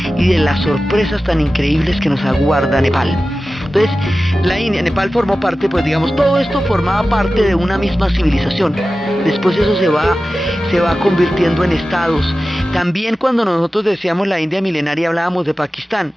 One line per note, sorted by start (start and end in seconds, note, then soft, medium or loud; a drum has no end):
0.00 0.17 G#1 medium
0.04 0.17 A#2 medium
0.04 0.17 F3 medium
0.04 0.17 G#3 medium
0.04 0.17 C4 medium
0.04 0.17 D4 medium
0.04 0.17 F4 medium
0.18 0.60 F1 medium
0.18 0.44 A#2 medium
0.18 0.45 G3 medium
0.38 0.63 C#4 medium
0.48 0.60 A#2 medium
0.48 0.60 G3 medium
0.60 1.02 C2 medium
0.60 0.87 A#2 medium
0.60 0.87 G3 medium
0.66 1.05 D4 medium
0.90 1.02 A#2 medium
0.90 1.03 G3 medium
1.04 1.46 A#1 medium
1.04 1.30 A#2 medium
1.04 1.30 F3 medium
1.32 1.45 A#2 medium
1.32 1.46 F3 medium
1.46 1.88 C2 medium
1.46 1.72 A#2 medium
1.46 1.73 F3 medium
1.75 1.88 A#2 medium
1.75 1.88 F3 medium
1.89 2.31 D2 medium
1.89 2.15 A#2 medium
1.89 2.15 G3 medium
2.18 2.30 A#2 medium
2.18 2.31 G3 medium
2.32 2.74 D#2 medium
2.32 2.58 A#2 medium
2.32 2.58 G3 medium
2.32 2.75 C#5 medium
2.60 2.74 A#2 medium
2.60 2.74 G3 medium
2.60 3.15 A3 medium
2.60 3.15 C4 medium
2.60 3.15 D#4 medium
2.60 3.15 G4 medium
2.74 3.01 F2 medium
2.74 3.17 F2 medium
2.74 3.01 C3 medium
2.78 2.91 G#4 medium
2.92 3.05 F4 medium
3.04 3.17 F2 medium
3.04 3.17 C3 medium
3.04 3.32 C#4 medium
3.18 3.44 F2 medium
3.18 3.60 A2 medium
3.18 3.44 C3 medium
3.46 3.59 F2 medium
3.46 3.60 C3 medium
3.61 3.87 F2 medium
3.61 4.03 G2 medium
3.61 3.87 D3 medium
3.78 4.04 C#4 medium
3.89 4.02 F2 medium
3.89 4.02 D3 medium
4.03 4.29 F2 medium
4.03 4.45 F2 medium
4.03 4.30 D3 medium
4.03 4.47 F4 medium
4.32 4.45 F2 medium
4.32 4.45 D3 medium
4.32 4.87 A#3 medium
4.32 4.87 C#4 medium
4.32 4.87 F4 medium
4.32 4.87 G4 medium
4.46 4.88 D#2 medium
4.46 4.72 D#3 medium
4.46 4.72 A#3 medium
4.75 4.88 D#3 medium
4.75 4.88 A#3 medium
4.90 5.31 C2 medium
4.90 5.15 D#3 medium
4.90 5.16 A#3 medium
5.18 5.30 D#3 medium
5.18 5.31 A#3 medium
5.32 5.74 C#2 medium
5.32 5.58 D#3 medium
5.32 5.58 C4 medium
5.60 5.73 D#3 medium
5.60 5.74 C4 medium
5.75 6.17 D#2 loud
5.75 6.01 D#3 medium
5.75 6.01 C4 medium
5.75 6.18 F5 loud
6.04 6.16 D#3 medium
6.04 6.17 C4 medium
6.04 6.17 D4 medium
6.04 6.17 F4 medium
6.04 6.17 G#4 medium
6.17 6.59 A#1 medium
6.17 6.44 A#2 medium
6.17 6.44 F3 medium
6.17 6.34 C#5 medium
6.36 6.48 F5 medium
6.45 6.59 A#2 medium
6.45 6.59 F3 medium
6.51 6.65 C#5 medium
6.60 7.02 G1 medium
6.60 6.86 A#2 medium
6.60 6.86 F3 medium
6.65 7.46 A#4 medium
6.88 7.01 A#2 medium
6.88 7.02 F3 medium
7.02 7.45 G#1 medium
7.02 7.29 A#2 medium
7.02 7.29 G3 medium
7.31 7.44 A#2 medium
7.31 7.45 G3 loud
7.46 7.88 C2 loud
7.46 7.72 A#2 medium
7.46 7.72 G3 loud
7.74 7.87 A#2 medium
7.74 7.88 G3 medium
7.74 7.88 C4 medium
7.74 7.88 D4 medium
7.74 7.88 F4 medium
7.74 7.88 G#4 medium
7.88 8.31 A#1 medium
7.88 8.14 A#2 medium
7.88 8.15 F3 medium
8.17 8.30 A#2 medium
8.17 8.30 F3 medium
8.31 8.73 G#1 medium
8.31 8.57 A#2 medium
8.31 8.57 F3 medium
8.31 8.58 C4 medium
8.31 8.58 D4 medium
8.31 8.58 F4 medium
8.31 8.58 G#4 medium
8.60 8.73 A#2 medium
8.60 8.73 F3 medium
8.74 9.00 A#2 medium
8.74 9.00 G3 medium
8.78 8.91 C#5 medium
8.78 8.90 F5 medium
8.92 9.04 C#5 medium
8.92 9.05 F5 medium
9.02 9.15 A#2 medium
9.02 9.15 G3 medium
9.07 9.19 G#4 medium
9.07 9.19 C#5 medium
9.16 9.43 A#2 medium
9.16 9.43 G3 loud
9.16 9.43 C4 medium
9.16 9.43 D4 medium
9.16 9.43 F4 medium
9.16 9.43 G4 medium
9.20 9.32 G#4 medium
9.20 9.33 C#5 medium
9.34 9.60 A#4 medium
9.44 9.58 A#2 medium
9.44 9.58 G3 medium
9.59 9.86 A#2 medium
9.59 10.02 A#2 medium
9.59 9.86 F3 loud
9.59 9.89 C#5 medium
9.88 10.01 A#2 medium
9.88 10.01 F3 medium
9.88 10.04 A#4 medium
10.02 10.44 D#2 medium
10.02 10.28 A#2 medium
10.02 10.29 F3 medium
10.02 10.32 A#4 medium
10.30 10.44 A#2 medium
10.30 10.44 F3 medium
10.35 10.47 C#5 medium
10.45 10.72 F2 medium
10.45 10.71 A#2 medium
10.45 10.71 G3 medium
10.45 10.75 A#4 medium
10.73 10.87 A#2 medium
10.73 10.87 G3 medium
10.73 muted upright bass stroke soft
10.78 11.04 F4 loud
10.88 11.30 D2 loud
10.88 11.14 A#2 medium
10.88 11.14 G3 medium
10.88 11.30 A#3 medium
10.88 11.31 C4 medium
10.88 11.31 D4 medium
10.88 11.30 F4 medium
10.88 11.31 G#4 medium
11.07 11.28 F4 medium
11.17 11.30 A#2 medium
11.17 11.30 G3 medium
11.31 11.73 D#2 medium
11.31 11.57 D#3 medium
11.31 11.97 A#3 medium
11.31 11.57 A#3 loud
11.31 11.97 C#4 medium
11.31 11.97 D#4 medium
11.31 11.97 F4 medium
11.31 11.97 G4 medium
11.60 11.72 D#3 medium
11.60 11.73 A#3 medium
11.74 12.15 C#2 medium
11.74 12.00 D#3 medium
11.74 12.00 A#3 medium
12.03 12.15 D#3 medium
12.03 12.15 A#3 medium
12.16 12.58 D#2 medium
12.16 12.42 D#3 medium
12.16 12.42 C4 medium
12.45 12.58 D#3 medium
12.45 12.58 C4 medium
12.59 12.81 G#1 loud
12.59 12.81 D#3 medium
12.59 12.81 C4 loud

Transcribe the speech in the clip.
y de las sorpresas tan increíbles que nos aguarda Nepal. Entonces, la India, Nepal formó parte, pues digamos, todo esto formaba parte de una misma civilización. Después eso se va, se va convirtiendo en estados. También cuando nosotros decíamos la India milenaria hablábamos de Pakistán.